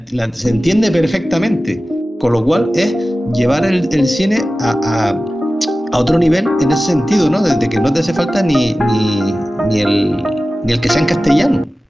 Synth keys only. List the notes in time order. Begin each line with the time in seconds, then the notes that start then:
0.45 G#3 C4 F4 G#4
2.54 G#3 C4 F4 A#4
4.37 A#3 C#4 D#4 G4
6.45 A#3 C#4 D#4 G4
8.80 G#3 C4 F4 G#4
10.89 G#3 C4 F4 A#4